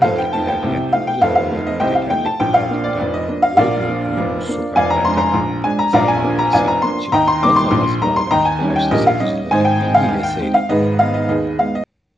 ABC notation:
X:1
M:2/4
L:1/16
Q:1/4=101
K:Bb
V:1 name="Upright piano"
[Acf] g a g3 f g | [Acf] f2 e [ceg] f g a | g f2 d2 e2 f | [Bdf]8 |
[K:Eb] [dfa] b c' b3 a b | [dfb] a2 b [dfa] b c'2 | [egb] c' d' c'3 b c' | [egb] a2 g [GBe] f e2 |
[cea] g2 f2 g2 f | [A_ce]2 f e [Ace]2 f e |]
V:2 name="Upright piano" clef=bass
[F,,,F,,]2 [F,A,E]2 [C,,C,]2 [F,A,E]2 | [F,,,F,,]2 [F,A,E]2 [C,,C,]2 [F,A,E]2 | [B,,,B,,]2 [F,B,D]2 [F,,,F,,]2 [F,B,D]2 | [B,,,B,,]2 [F,B,D]2 [F,,,F,,]2 [F,B,D]2 |
[K:Eb] [F,,,F,,]2 [F,A,D]2 [B,,,B,,]2 [F,A,D]2 | [B,,,B,,]2 [F,B,D]2 [F,,,F,,]2 [F,B,D]2 | [E,,E,]2 [G,B,E]2 [B,,,B,,]2 [G,B,E]2 | [E,,E,]2 [G,_DE]2 [B,,,B,,]2 [G,DE]2 |
[A,,,A,,]2 [A,CE]2 [E,,E,]2 [A,CE]2 | [A,,,A,,]2 [A,_CE]2 [E,,E,]2 [A,CE]2 |]